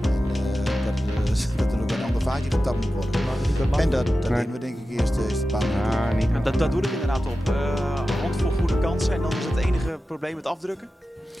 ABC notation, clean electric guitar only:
X:1
M:4/4
L:1/16
Q:"Swing 16ths" 1/4=97
K:Cm
V:1 name="Clean electric guitar"
z16 | z16 | z [F,F] [G,G]2 [F,F]2 [Ee]2 z2 [G,G] z [G,G]2 z2 | [A,A]2 [F,F]2 z2 [G,G] z [=A,=A]3 [F,F]4- [F,F] |]